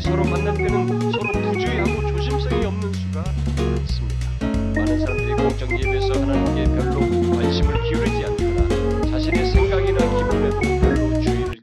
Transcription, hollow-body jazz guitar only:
X:1
M:4/4
L:1/8
Q:"Swing" 1/4=187
K:Bbm
V:1 name="Hollow-body jazz guitar"
[E,G,D]4- [E,G,D] z3 | [G,_CE] z [G,CE] z4 [G,B,FA] | z6 [G,B,FA] z | z3 [=A,^C^D]3 z2 |
z [B,DAc] z4 z [G,B,E]- | [G,B,E]2 z4 [F,^CE=A] z | z6 [B,DAc]2 | z6 [=G,=B,F=A]2 |
[G,B,EA] z2 [G,B,EA] z4 |]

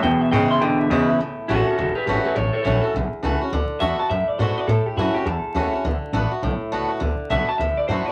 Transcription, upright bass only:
X:1
M:4/4
L:1/8
Q:"Swing" 1/4=206
K:A
V:1 name="Upright bass" clef=bass
E,, z G,, z F,, z E,, z | C,, z A,,, z E,,, z G,,, z | A,,, z _B,,, z =B,,, z C,, z | D,, z E,, z F,, z G,, z |
A,, z F,, z E,, z ^D,, z | D,, z A,,, z B,,, z C,, z | D,, z B,,, z D,, z F,, z |]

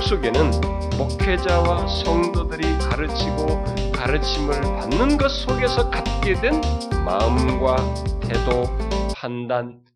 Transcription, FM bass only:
X:1
M:4/4
L:1/8
Q:"Swing 16ths" 1/4=105
K:Gm
V:1 name="FM bass" clef=bass
z E,,3 C,, E,,2 B,,, | C,, C,,4 G,,, G,,,2 | z G,,,3 F,,, G,,,2 D,, | D,, D,,4 A,,, A,,,2 |]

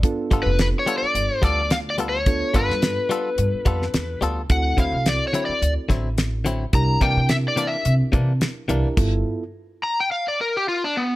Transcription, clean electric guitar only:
X:1
M:4/4
L:1/8
Q:"Swing 16ths" 1/4=107
K:Gmix
V:1 name="Clean electric guitar"
z [G,B,FA] z [G,B,FA] z [G,B,FA] z [G,B,FA] | z [G,B,FA] z [G,B,FA] z [G,B,FA] z [G,B,FA] | z [D,^F,CE] z [D,F,CE] z [D,F,CE] z [D,F,CE] | z [C,E,_B,D] z [C,E,B,D] z [C,E,B,D] z [C,E,B,D] |
z8 |]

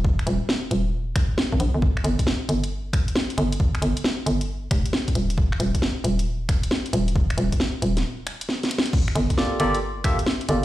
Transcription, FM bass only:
X:1
M:4/4
L:1/16
Q:"Swing 16ths" 1/4=135
K:Gm
V:1 name="FM bass" clef=bass
E,,,2 E,,, z3 E,,,4 z3 _A,,, B,,, G,,,- | G,,,2 G,,, z3 G,,,6 z2 G,,,2- | G,,,2 G,,, z3 G,,,4 F,,, z3 E,,,2- | E,,,2 E,,, z3 E,,,6 z2 E,,,2- |
E,,,2 E,,, z3 E,,,2 z8 | z2 G,,, z3 G,,,6 z2 G,,,2 |]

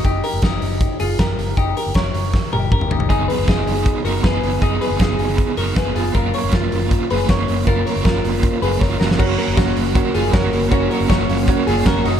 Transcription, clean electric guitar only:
X:1
M:4/4
L:1/8
Q:1/4=157
K:F#
V:1 name="Clean electric guitar"
[D=G] [GA] [DG]3 [E^G] [=GA]2 | [D=G] [GA] [Ac]3 [GA] [GA] [DG] | [DG] [GB] [DG]3 [FA] [GB]2 | [DG] [GB] [DG]3 [FA] [GB] [EG] |
[EA] [Ac] [EA]3 [GB] [Ac]2 | [EA] [Ac] [EA]3 [GB] [Ac] [FA] | [CF] [FA] [CF]3 [EG] [FA]2 | [CF] [FA] [CF]3 [EG] [FA] [DF] |]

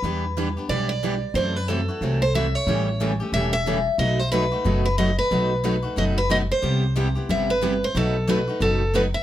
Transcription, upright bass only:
X:1
M:4/4
L:1/8
Q:"Swing" 1/4=182
K:Em
V:1 name="Upright bass" clef=bass
E,,4 B,,,4 | F,,4 C,,4 | A,,,4 E,,,4 | B,,,4 F,,,4 |
B,,,4 F,,,4 | C,,4 G,,,4 | B,,,4 F,,,4 |]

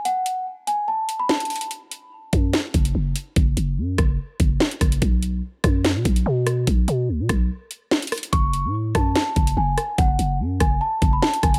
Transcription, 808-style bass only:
X:1
M:4/4
L:1/16
Q:1/4=145
K:F#m
V:1 name="808-style bass" clef=bass
z16 | z6 F,,2 z2 F,,,2 F,,,2 z2 | F,,,2 F,,,2 F,,2 F,,,2 z2 F,,,2 z2 F,,,2 | B,,,4 z2 F,,3 B,, B,,,2 B,,4 |
B,,,2 B,,2 D,, B,, B,,,2 z8 | F,,,3 A,,3 F,,2 z2 F,,,2 F,,,2 z2 | F,,,2 F,,,2 F,,2 F,,,2 z2 F,,,2 z2 F,,,2 |]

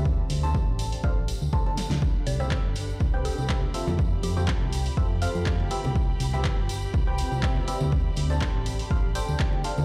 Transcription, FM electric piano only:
X:1
M:4/4
L:1/16
Q:"Swing 16ths" 1/4=122
K:C
V:1 name="FM electric piano"
z3 [DAca]4- [DAca] [DAcf] z3 [DAca] [DAca] z2 | z3 [CGBe]2 z4 [CGBg]3 [CGBe]2 [CFAe]2 | z3 [CFAg]4- [CFAg] [CFAe] z [CFAf]4 [CGBe] z | z3 [CGBe]2 z4 [CGBg]3 [CGBe]2 [CGBe]2 |
z3 [DAca]4- [DAca] [DAcf] z [DAcg]4 [DAcf] z |]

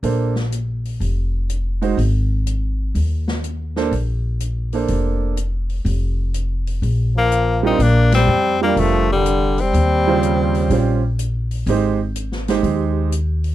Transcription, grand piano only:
X:1
M:4/4
L:1/8
Q:"Swing" 1/4=124
K:Bb
V:1 name="Grand piano"
[B,DAc] z6 [_A,E_Gc] | z6 z [B,DAc] | z3 [B,DAc]3 z2 | z6 z [G,DFB] |
z3 [G,DFB]3 z2 | z [_D,G,Fc]3 [G,_DFc] z3 | [_A,EGc] z2 [A,EGc]3 z2 |]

